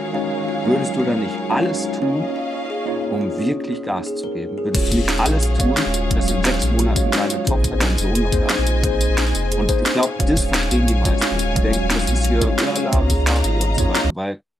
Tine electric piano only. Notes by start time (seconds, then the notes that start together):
Already playing: G#3 D#4 F4 F#4 C#5
0.13 G#3 D#4 F#4 C#5 F5
0.64 F#3 G#3 D#4 F4 C#5
1.49 G#3 D#4 F#4 C#5 F5
2.00 A#3 D#4 F4 C#5
2.86 A#3 D#4 F4 C#5
4.73 G#3 F4 F#4 C#5
5.59 G#3 F#4 C#5 F5
6.10 F#3 G#3 F4 C#5
6.95 G#3 F#4 C#5 F5
7.46 A#3 D#4 G#4 C5
8.31 A#3 D#4 G#4 C5
8.82 A#3 D#4 G#4 C5
9.68 A#3 D#4 G#4 C5
10.19 G#3 F#4 C#5 F5
11.04 G#3 F4 F#4 C#5
11.55 F#3 G#3 C#5 F5
12.40 G#3 F4 F#4 C#5
12.92 A#3 D#4 F4 C#5
13.77 A#3 D#4 F4 C#5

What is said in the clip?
würdest du dann nicht alles tun, um wirklich Gas zu geben? Würdest du nicht alles tun, dass in sechs Monaten deine Tochter, dein Sohn noch da sind? Und ich glaube, das verstehen die meisten nicht. Die denken, das ist hier, ja, Larifari und so weiter, weil